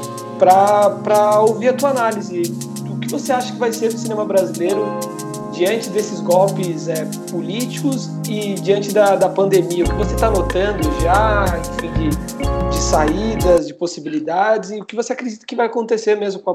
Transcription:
Already playing: A#2 C#3 G#3 A#3 C#4 F4 G#4 C5
0.03 closed hi-hat, shaker
0.18 closed hi-hat, shaker
0.50 shaker
0.67 closed hi-hat, shaker
0.82 closed hi-hat, shaker
1.15 shaker
1.32 closed hi-hat, shaker
1.47 closed hi-hat, shaker
1.79 shaker
1.96 closed hi-hat, shaker
2.11 D#4, closed hi-hat, shaker
2.44 shaker
2.61 closed hi-hat, shaker
2.76 closed hi-hat, shaker
3.09 shaker
3.26 closed hi-hat, shaker
3.40 closed hi-hat, shaker
3.73 shaker
3.90 closed hi-hat, shaker
4.05 closed hi-hat, shaker
4.37 shaker
4.54 closed hi-hat, shaker
4.66 D#3 C4 D#4 F4, closed hi-hat, shaker
4.71 G#4 C5
5.02 shaker
5.19 closed hi-hat, shaker
5.34 closed hi-hat, shaker
5.66 shaker
5.83 closed hi-hat, shaker
5.98 closed hi-hat, shaker
6.31 shaker
6.48 closed hi-hat, shaker
6.63 closed hi-hat, shaker
6.95 shaker
7.12 closed hi-hat, shaker
7.27 D#4, closed hi-hat, shaker
7.60 shaker
7.77 closed hi-hat, shaker
7.92 closed hi-hat, shaker
8.24 shaker
8.41 closed hi-hat, shaker
8.56 closed hi-hat, shaker
8.89 shaker
9.06 closed hi-hat, shaker
9.21 closed hi-hat, shaker
9.53 shaker
9.70 closed hi-hat, shaker
9.82 A#1 C#3 G#3 A#3 C#4 F4, kick, closed hi-hat, shaker
9.87 G#4 C5
10.03 low conga
10.18 shaker
10.34 G#1, closed hi-hat, shaker
10.50 cross-stick, closed hi-hat, shaker
10.79 C#4 F4, kick, shaker
10.83 G#4 C5
10.99 A#1, closed hi-hat, shaker
11.14 closed hi-hat, shaker
11.46 F1, kick, cross-stick, low conga, shaker
11.64 closed hi-hat, shaker
11.79 cross-stick, closed hi-hat, shaker
11.96 A#1
12.11 kick, low conga, shaker
12.28 closed hi-hat, shaker
12.40 A#1 C#4 D#4 F4, kick, closed hi-hat, shaker
12.44 G#4 C#5
12.60 low conga
12.76 shaker
12.93 G#1, closed hi-hat, shaker
13.08 cross-stick, closed hi-hat, shaker
13.37 C#4 F4, kick, shaker
13.41 G#4 C5

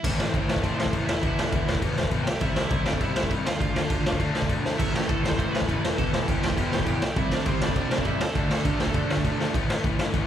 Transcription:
0.03 A1 A2 E3 A3 C4 C5, kick, crash
0.18 A1, snare
0.33 A1 A2 E3 A3, kick, crash
0.48 A1 B3 B4, snare
0.56 kick
0.62 A1 A2 E3 A3 C4 C5, kick, crash
0.78 A1, snare
0.86 kick
0.92 A1 A2 E3 A3, kick, crash
1.06 E1 E4 E5, snare
1.21 E1 E2 B2 E3 E4 E5, kick, crash
1.38 E1, snare
1.51 E1 E2 B2 E3, kick, crash
1.67 E1, snare
1.75 kick
1.81 E1 E2 B2 E3, kick, crash
1.96 E1, snare
2.04 kick
2.11 E1 E2 B2 E3, kick, crash
2.24 C2 G4 G5, snare
2.39 C2 C3 G3 C4 E4 E5, kick, crash
2.56 C2, snare
2.70 C2 C3 G3 C4, kick, crash
2.84 C2 D4 D5, snare
2.93 kick
2.99 C2 C3 G3 C4 E4 E5, kick, crash
3.16 C2, snare
3.23 kick
3.29 C2 C3 G3 C4, kick, crash
3.45 D2 F4 F5, snare
3.59 D2 D3 A3 D4 F4 F5, kick, crash
3.75 D2, snare
3.89 D2 D3 A3 D4, kick, crash
4.04 D2, snare
4.12 kick
4.18 D2 D3 A3 D4, kick, crash
4.34 D2, snare
4.42 kick
4.48 D2 D3 A3 D4, kick, crash
4.64 D2, snare
4.78 A1 A2 E3 A3 E4 E5, kick, crash
4.94 A1 G4 G5, snare
5.08 A1 A2 E3 A3 A4 A5, kick, crash
5.23 A1 C5 C6, snare
5.32 kick
5.38 A1 A2 E3 A3, kick, crash
5.53 A1 B4 B5, snare
5.62 kick
5.68 A1 A2 E3 A3, kick, crash
5.84 E1, snare
5.97 E1 E2 B2 E3 A4 A5, kick, crash
6.13 E1, snare
6.27 E1 E2 B2 E3 G4 G5, kick, crash
6.43 E1 G4 G5, snare
6.50 kick
6.57 E1 E2 B2 E3, kick, crash
6.72 E1, snare
6.80 kick
6.86 E1 E2 B2 E3, kick, crash
7.02 C2 G4 G5, snare
7.16 C2 C3 G3 C4 E4 E5, kick, crash
7.31 C2 D4 D5, snare
7.46 C2 C3 G3 C4 C5, kick, crash
7.61 C2 D4 D5, snare
7.69 kick
7.76 C2 C3 G3 C4, kick, crash
7.90 C2, snare
7.98 kick
8.05 C2 C3 G3 C4 E4 E5, kick, crash
8.20 D2 A4 A5, snare
8.35 D2 D3 A3 D4, kick, crash
8.50 D2, snare
8.64 D2 D3 A3 D4, kick, crash
8.79 D2, snare
8.87 kick
8.94 D2 D3 A3 D4, kick, crash
9.09 D2, snare
9.17 kick
9.24 D2 D3 A3 D4, kick, crash
9.39 D2, snare
9.53 A1 A2 E3 A3, kick, crash
9.69 A1, snare
9.83 A1 A2 E3 A3, kick, crash
9.98 G2, snare
10.13 A1 A2 E3 A3, kick, crash

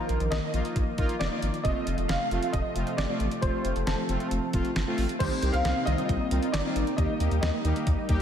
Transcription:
Already playing: D#3 F3 A#3 D#4 F4 A#4
0.09 A#1, closed hi-hat
0.20 A#1, closed hi-hat
0.30 A#1 D#5, snare, closed hi-hat
0.54 A#1 A#3 D#4 F4, closed hi-hat
0.65 closed hi-hat
0.76 A#1, kick, closed hi-hat
0.98 A#1 A#3 D#4 F4, kick, closed hi-hat
1.09 closed hi-hat
1.19 F1 D5, snare, closed hi-hat
1.31 A#3 D#4 F4
1.42 G#1, closed hi-hat
1.54 closed hi-hat
1.64 F1 C3 F3 A3 C4 F4 D#5, kick, closed hi-hat
1.87 F1, closed hi-hat
1.98 F1, closed hi-hat
2.08 F1 F5, snare, closed hi-hat
2.31 F1 A3 C4 F4, closed hi-hat
2.43 closed hi-hat
2.52 F1 D#5, kick, closed hi-hat
2.76 F1 A3 C4 F4, closed hi-hat
2.87 closed hi-hat
2.97 G1 D5, snare, closed hi-hat
3.09 A3 C4 F4
3.20 A1, closed hi-hat
3.31 closed hi-hat
3.42 F1 A3 C4 F4 C5, kick, closed hi-hat
3.65 F1, closed hi-hat
3.76 F1, closed hi-hat
3.86 F1 A4, snare, closed hi-hat
4.09 F1 A3 C4 F4, closed hi-hat
4.20 closed hi-hat
4.31 F1, closed hi-hat
4.53 F1 A3 C4 F4, kick, closed hi-hat
4.65 closed hi-hat
4.76 G1, snare, closed hi-hat
4.87 A3 C4 F4
4.98 A1, open hi-hat
5.09 closed hi-hat
5.19 C2 C3 D#3 G3 A#3 C4 D#4 G4 C5, kick, closed hi-hat, crash
5.31 C4
5.42 C2 C4 D#4 G4 A#4, closed hi-hat
5.53 C2 F5, closed hi-hat
5.65 C2 A#4, snare, closed hi-hat
5.76 C4
5.86 C2 D#3 C4 D#4 F4 D#5, closed hi-hat
5.98 C4, closed hi-hat
6.09 C2, kick, closed hi-hat
6.20 D#5
6.31 C2 C4 D#4 F4 A#4, closed hi-hat
6.43 C4, closed hi-hat
6.52 G1 D#3 D5, snare, clap, closed hi-hat
6.65 C4 D#4 F4
6.76 G#1 A#4, closed hi-hat
6.87 closed hi-hat
6.97 D#2 D#3 A#3 D#4 G4 D#5, kick, closed hi-hat
7.09 A#3
7.20 D#2 A#3 D#4 G4, closed hi-hat
7.31 D#2, closed hi-hat
7.41 D#2 G4 D#5, snare, closed hi-hat
7.54 A#3
7.65 D#2 D#3 A#3 D#4 G4, closed hi-hat
7.76 A#3, closed hi-hat
7.87 D#2, kick, closed hi-hat
7.98 D#5
8.09 D#2 A#3 D#4 G4, kick, closed hi-hat

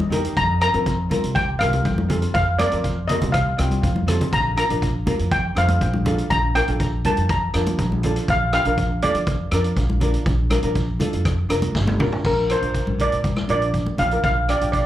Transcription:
Already playing: E2
0.00 high conga
0.10 D#4 G4 A#4, closed hi-hat, low conga
0.25 closed hi-hat
0.37 F2 A#5, kick, closed hi-hat
0.60 C4 F4 A#4 A#5, cross-stick, closed hi-hat
0.73 F2 C4 F4 A#4, closed hi-hat
0.86 kick, closed hi-hat
1.09 C4 F4 A#4, closed hi-hat, high conga, low conga
1.23 C2, closed hi-hat
1.35 G5, kick, closed hi-hat
1.59 C2 C4 F4 A#4 F5, cross-stick, closed hi-hat
1.73 closed hi-hat, high conga
1.85 F2, kick, closed hi-hat
1.98 high conga
2.09 C4 F4 A4, closed hi-hat, low conga
2.22 closed hi-hat
2.34 F2 F5, kick, closed hi-hat
2.58 C4 F4 A#4 D5, cross-stick, closed hi-hat, high conga
2.71 F2 C4 F4 A#4, closed hi-hat
2.84 kick, closed hi-hat
3.08 C4 F4 A#4 D#5, closed hi-hat, low conga
3.22 C2, closed hi-hat, low conga
3.32 F5, kick, cross-stick, closed hi-hat
3.58 C2 C4 F4 G4, cross-stick, closed hi-hat
3.71 closed hi-hat, high conga
3.83 F2, kick, closed hi-hat, high conga
3.96 high conga
4.07 C4 F4 A4, cross-stick, closed hi-hat, low conga
4.21 closed hi-hat, low conga
4.33 A#1 A#5, kick, closed hi-hat
4.56 D4 F4 A#4 A#5, cross-stick, closed hi-hat
4.69 A#1 D4 F4 A#4, closed hi-hat
4.82 kick, closed hi-hat
5.06 D4 F4 A#4, closed hi-hat, high conga, low conga
5.19 F2, closed hi-hat
5.31 G5, kick, closed hi-hat
5.55 F2 D4 F4 C5 F5, cross-stick, closed hi-hat
5.69 closed hi-hat, high conga
5.81 A#1, kick, closed hi-hat
5.93 high conga
6.05 D4 F4 A4, closed hi-hat, low conga
6.18 closed hi-hat
6.30 A#1 A#5, kick, closed hi-hat
6.55 D4 F4 A#4 G5, cross-stick, closed hi-hat
6.67 A#1 D4 F4 A4, closed hi-hat
6.80 kick, closed hi-hat
7.04 D4 F4 A#4 A5, closed hi-hat, high conga, low conga
7.17 F2, closed hi-hat
7.29 A#5, kick, closed hi-hat
7.53 F2 D4 F4 A#4, cross-stick, closed hi-hat
7.66 closed hi-hat, high conga
7.78 A#1, kick, closed hi-hat
7.92 high conga
8.03 D4 F4 A4, closed hi-hat, low conga
8.16 closed hi-hat
8.28 A#1 F5, kick, closed hi-hat
8.53 D4 F4 G4 F5, cross-stick, closed hi-hat
8.65 A#1 D4 F4 A#4, closed hi-hat
8.77 kick, closed hi-hat
9.02 D4 F4 A4 D5, closed hi-hat, high conga, low conga
9.14 F2, closed hi-hat
9.26 kick, closed hi-hat
9.51 F2 D4 F4 A#4, cross-stick, closed hi-hat
9.64 closed hi-hat
9.76 A#1, kick, closed hi-hat
9.90 high conga
10.00 D4 F4 A#4, closed hi-hat, low conga
10.14 closed hi-hat
10.26 A#1, kick, closed hi-hat
10.50 D4 F4 A#4, cross-stick, closed hi-hat, high conga
10.62 A#1 D4 F4 A#4, closed hi-hat
10.75 kick, closed hi-hat
10.99 D4 F4 A4, closed hi-hat, high conga, low conga
11.13 F2, closed hi-hat
11.25 kick, cross-stick, closed hi-hat
11.49 F1 D4 F4 A#4, cross-stick, closed hi-hat
11.62 closed hi-hat, high conga
11.75 G1, kick, snare
11.87 high tom, high conga
11.99 A1 D4 F4 A#4, mid tom, low conga
12.12 floor tom
12.24 A#1 A#4, kick, crash
12.49 D4 F4 A#4 C5, cross-stick, closed hi-hat
12.61 A#1 D4 F4 A#4, closed hi-hat
12.74 kick, closed hi-hat
12.87 A#1, high conga
12.98 D4 F4 A#4 D5, closed hi-hat, low conga
13.12 A#2, closed hi-hat
13.24 kick, closed hi-hat, high conga
13.36 cross-stick, high conga
13.47 A#1 D4 F4 A#4 D5, closed hi-hat
13.62 closed hi-hat
13.74 kick, closed hi-hat
13.86 high conga
13.97 A#1 D4 F4 G4 F5, closed hi-hat, low conga
14.10 D4 F4 A#4, closed hi-hat
14.24 A#1 F5, kick, closed hi-hat
14.48 D4 F4 G4 D5, cross-stick, closed hi-hat
14.60 A#1 D4 F4 G4, closed hi-hat
14.72 D5, kick, closed hi-hat

